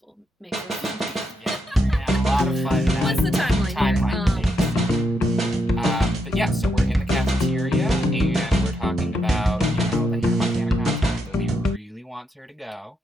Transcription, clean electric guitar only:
0, 0, Header, 1, 3, 480
1, 0, Start_track
1, 0, Key_signature, -3, "minor"
1, 0, Tempo, 626959
1, 1357, Time_signature, 4, 2, 24, 8
1, 9006, End_track
2, 0, Start_track
2, 0, Title_t, "Clean electric guitar"
2, 0, Program_c, 0, 27
2, 1597, Note_on_c, 0, 55, 67
2, 1811, Note_off_c, 0, 55, 0
2, 1838, Note_on_c, 0, 53, 73
2, 2052, Note_off_c, 0, 53, 0
2, 2074, Note_on_c, 0, 51, 75
2, 2290, Note_off_c, 0, 51, 0
2, 2307, Note_on_c, 0, 50, 80
2, 2427, Note_off_c, 0, 50, 0
2, 2437, Note_on_c, 0, 51, 67
2, 2656, Note_off_c, 0, 51, 0
2, 2683, Note_on_c, 0, 53, 66
2, 2899, Note_off_c, 0, 53, 0
2, 2918, Note_on_c, 0, 55, 63
2, 3136, Note_off_c, 0, 55, 0
2, 3159, Note_on_c, 0, 53, 61
2, 3376, Note_off_c, 0, 53, 0
2, 3509, Note_on_c, 0, 51, 75
2, 3628, Note_off_c, 0, 51, 0
2, 3641, Note_on_c, 0, 53, 74
2, 3742, Note_off_c, 0, 53, 0
2, 3747, Note_on_c, 0, 50, 75
2, 3966, Note_off_c, 0, 50, 0
2, 3990, Note_on_c, 0, 53, 81
2, 4208, Note_off_c, 0, 53, 0
2, 4360, Note_on_c, 0, 53, 66
2, 4462, Note_off_c, 0, 53, 0
2, 4476, Note_on_c, 0, 50, 73
2, 4592, Note_off_c, 0, 50, 0
2, 4603, Note_on_c, 0, 53, 64
2, 4819, Note_off_c, 0, 53, 0
2, 4844, Note_on_c, 0, 55, 62
2, 5059, Note_off_c, 0, 55, 0
2, 5089, Note_on_c, 0, 55, 67
2, 5186, Note_off_c, 0, 55, 0
2, 5431, Note_on_c, 0, 55, 72
2, 5648, Note_off_c, 0, 55, 0
2, 5670, Note_on_c, 0, 53, 79
2, 5887, Note_off_c, 0, 53, 0
2, 5909, Note_on_c, 0, 51, 76
2, 6127, Note_off_c, 0, 51, 0
2, 6152, Note_on_c, 0, 50, 83
2, 6269, Note_off_c, 0, 50, 0
2, 6287, Note_on_c, 0, 51, 66
2, 6501, Note_off_c, 0, 51, 0
2, 6522, Note_on_c, 0, 53, 70
2, 6738, Note_off_c, 0, 53, 0
2, 6764, Note_on_c, 0, 55, 60
2, 6980, Note_off_c, 0, 55, 0
2, 7005, Note_on_c, 0, 53, 68
2, 7220, Note_off_c, 0, 53, 0
2, 7357, Note_on_c, 0, 51, 75
2, 7472, Note_off_c, 0, 51, 0
2, 7488, Note_on_c, 0, 53, 70
2, 7586, Note_off_c, 0, 53, 0
2, 7602, Note_on_c, 0, 50, 76
2, 7814, Note_off_c, 0, 50, 0
2, 7843, Note_on_c, 0, 53, 75
2, 8055, Note_off_c, 0, 53, 0
2, 8208, Note_on_c, 0, 53, 65
2, 8306, Note_off_c, 0, 53, 0
2, 8320, Note_on_c, 0, 50, 77
2, 8434, Note_off_c, 0, 50, 0
2, 8683, Note_on_c, 0, 55, 66
2, 8899, Note_off_c, 0, 55, 0
2, 8920, Note_on_c, 0, 55, 65
2, 9006, Note_off_c, 0, 55, 0
2, 9006, End_track
3, 0, Start_track
3, 0, Title_t, "Muted clean electric guitar strokes"
3, 8455, Note_on_c, 9, 29, 68
3, 8531, Note_off_c, 9, 29, 0
3, 9006, End_track
0, 0, End_of_file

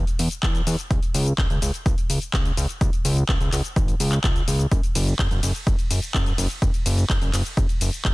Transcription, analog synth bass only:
0, 0, Header, 1, 2, 480
1, 0, Start_track
1, 0, Tempo, 476190
1, 913, Time_signature, 4, 2, 24, 8
1, 8195, End_track
2, 0, Start_track
2, 0, Title_t, "Analog synth bass"
2, 0, Program_c, 0, 38
2, 194, Note_on_c, 0, 40, 88
2, 288, Note_off_c, 0, 40, 0
2, 433, Note_on_c, 0, 40, 88
2, 623, Note_off_c, 0, 40, 0
2, 674, Note_on_c, 0, 40, 106
2, 768, Note_off_c, 0, 40, 0
2, 913, Note_on_c, 0, 37, 101
2, 1008, Note_off_c, 0, 37, 0
2, 1154, Note_on_c, 0, 37, 104
2, 1343, Note_off_c, 0, 37, 0
2, 1393, Note_on_c, 0, 37, 94
2, 1488, Note_off_c, 0, 37, 0
2, 1514, Note_on_c, 0, 37, 98
2, 1608, Note_off_c, 0, 37, 0
2, 1634, Note_on_c, 0, 37, 88
2, 1728, Note_off_c, 0, 37, 0
2, 1873, Note_on_c, 0, 37, 94
2, 1968, Note_off_c, 0, 37, 0
2, 2114, Note_on_c, 0, 37, 89
2, 2208, Note_off_c, 0, 37, 0
2, 2353, Note_on_c, 0, 37, 90
2, 2542, Note_off_c, 0, 37, 0
2, 2594, Note_on_c, 0, 37, 106
2, 2688, Note_off_c, 0, 37, 0
2, 2833, Note_on_c, 0, 37, 99
2, 2928, Note_off_c, 0, 37, 0
2, 3073, Note_on_c, 0, 37, 102
2, 3263, Note_off_c, 0, 37, 0
2, 3313, Note_on_c, 0, 37, 94
2, 3408, Note_off_c, 0, 37, 0
2, 3433, Note_on_c, 0, 37, 97
2, 3528, Note_off_c, 0, 37, 0
2, 3553, Note_on_c, 0, 37, 91
2, 3648, Note_off_c, 0, 37, 0
2, 3793, Note_on_c, 0, 32, 96
2, 3983, Note_off_c, 0, 32, 0
2, 4033, Note_on_c, 0, 37, 93
2, 4223, Note_off_c, 0, 37, 0
2, 4273, Note_on_c, 0, 37, 87
2, 4463, Note_off_c, 0, 37, 0
2, 4513, Note_on_c, 0, 37, 87
2, 4703, Note_off_c, 0, 37, 0
2, 4753, Note_on_c, 0, 30, 94
2, 4848, Note_off_c, 0, 30, 0
2, 4994, Note_on_c, 0, 30, 99
2, 5183, Note_off_c, 0, 30, 0
2, 5233, Note_on_c, 0, 30, 95
2, 5328, Note_off_c, 0, 30, 0
2, 5354, Note_on_c, 0, 30, 94
2, 5448, Note_off_c, 0, 30, 0
2, 5474, Note_on_c, 0, 30, 90
2, 5568, Note_off_c, 0, 30, 0
2, 5713, Note_on_c, 0, 30, 98
2, 5808, Note_off_c, 0, 30, 0
2, 5954, Note_on_c, 0, 30, 91
2, 6048, Note_off_c, 0, 30, 0
2, 6193, Note_on_c, 0, 30, 92
2, 6383, Note_off_c, 0, 30, 0
2, 6433, Note_on_c, 0, 30, 104
2, 6528, Note_off_c, 0, 30, 0
2, 6673, Note_on_c, 0, 30, 98
2, 6768, Note_off_c, 0, 30, 0
2, 6913, Note_on_c, 0, 30, 103
2, 7103, Note_off_c, 0, 30, 0
2, 7153, Note_on_c, 0, 30, 94
2, 7248, Note_off_c, 0, 30, 0
2, 7273, Note_on_c, 0, 30, 96
2, 7368, Note_off_c, 0, 30, 0
2, 7393, Note_on_c, 0, 30, 91
2, 7488, Note_off_c, 0, 30, 0
2, 7633, Note_on_c, 0, 30, 96
2, 7728, Note_off_c, 0, 30, 0
2, 7873, Note_on_c, 0, 30, 94
2, 7968, Note_off_c, 0, 30, 0
2, 8113, Note_on_c, 0, 30, 93
2, 8195, Note_off_c, 0, 30, 0
2, 8195, End_track
0, 0, End_of_file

